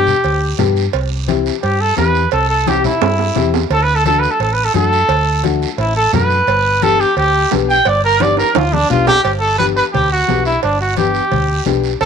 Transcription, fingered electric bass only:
0.00 0.11 G2 loud
0.24 0.52 D2 medium
0.59 0.87 G2 loud
0.94 1.49 C2 loud
1.63 1.91 G2 medium
1.98 2.26 E2 loud
2.33 2.88 C2 loud
3.02 3.29 G2 medium
3.36 3.64 E2 medium
3.70 4.26 D2 loud
4.40 4.68 A1 medium
4.74 5.02 F#2 medium
5.08 5.64 D2 loud
5.78 6.06 A1 medium
6.13 6.41 F#2 medium
6.47 7.03 G1 loud
7.16 7.44 D2 medium
7.52 7.79 B1 medium
7.86 8.42 G1 loud
8.56 8.83 D2 medium
8.90 9.18 B1 medium
9.25 9.80 G1 loud
9.94 10.22 D2 medium
10.29 10.57 B1 medium
10.63 11.19 G1 loud
11.32 11.60 D2 medium
11.67 11.94 B1 medium
12.01 12.06 C2 loud

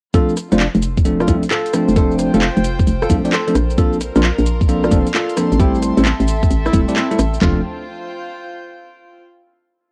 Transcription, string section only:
0.14 4.40 F4 medium
0.64 4.40 C5 medium
1.69 4.22 G5 loud
3.55 5.60 A#4 loud
4.40 5.60 F5 medium
4.48 6.34 C6 medium
5.60 7.42 A4 medium
5.91 7.42 E5 loud
6.45 7.42 A5 medium
7.42 9.19 F4 medium
7.51 9.19 C5 medium
7.58 9.19 G5 medium

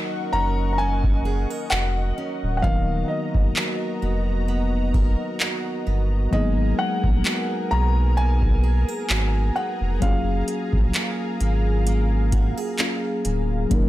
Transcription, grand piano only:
0.00 0.35 F#5 medium
0.33 0.71 A#5 loud
0.73 0.79 A#5 medium
0.78 1.67 G#5 medium
1.70 2.56 F#5 medium
2.57 2.64 F#5 medium
2.62 3.06 F5 medium
3.08 5.82 D#5 medium
6.33 6.76 D#5 medium
6.79 7.74 F#5 medium
7.71 8.19 A#5 loud
8.17 9.52 G#5 loud
9.56 10.03 F#5 medium
10.02 11.83 F5 medium

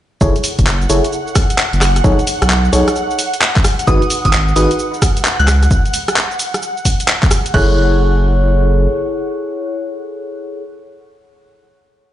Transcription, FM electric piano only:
0.21 0.35 E4 medium
0.21 0.35 G#4 medium
0.21 0.35 A4 medium
0.21 0.35 C#5 medium
0.90 1.04 E4 medium
0.90 1.04 G#4 medium
0.90 1.04 A4 medium
0.90 1.04 C#5 medium
2.04 2.19 D#4 medium
2.04 2.19 G#4 medium
2.04 2.19 A4 medium
2.04 2.19 C#5 medium
2.73 2.87 D#4 medium
2.73 2.87 G#4 medium
2.73 2.87 A4 medium
2.73 2.87 C#5 medium
3.87 4.02 D#4 medium
3.87 4.02 F#4 medium
3.87 4.02 G#4 medium
3.87 4.02 B4 medium
4.56 4.71 D#4 medium
4.56 4.71 F#4 medium
4.56 4.71 G#4 medium
4.56 4.71 B4 medium
7.54 10.64 E4 medium
7.54 10.64 G#4 medium
7.54 10.64 A4 medium
7.54 10.64 C#5 loud

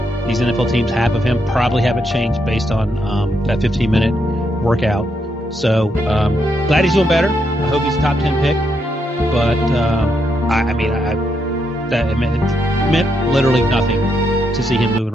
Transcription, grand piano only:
0.00 2.68 G3 medium
0.00 1.05 D4 soft
0.24 1.86 F4 soft
0.65 2.28 A#4 soft
1.07 2.69 D4 medium
1.49 1.68 G5 medium
1.69 1.89 F5 medium
1.91 2.10 F5 medium
2.11 2.68 D5 medium
3.93 5.91 D3 soft
3.93 5.92 F3 soft
3.93 5.92 A#3 medium
5.95 7.57 D3 medium
6.36 7.16 A3 soft
6.77 8.36 C4 medium
7.18 8.76 A3 medium
7.59 9.16 D3 medium
9.20 10.80 D3 medium
9.61 10.40 A#3 medium
10.01 11.57 D4 medium
10.42 11.98 A#3 medium
10.81 12.37 D3 medium
12.42 14.01 G3 medium
12.81 13.59 D4 medium
13.21 14.77 F4 medium
13.61 14.98 D4 medium
14.02 14.98 G3 medium

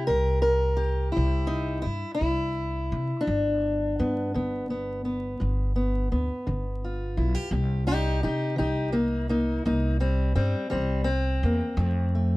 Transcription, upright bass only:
0.09 1.11 C2 medium
1.17 1.83 C2 medium
1.86 2.02 G2 medium
2.21 2.88 C2 medium
2.92 3.09 C3 medium
3.27 3.94 G1 loud
4.00 4.33 G2 medium
4.35 5.37 G1 medium
5.41 6.08 G1 medium
6.12 6.28 D2 medium
6.47 7.14 G1 medium
7.17 7.34 B1 medium
7.51 8.19 C2 loud
8.24 8.58 C3 medium
8.59 9.62 C2 medium
9.66 10.33 C2 medium
10.36 10.53 G2 medium
10.72 11.40 C2 medium
11.43 11.60 E2 loud
11.77 12.37 F2 loud

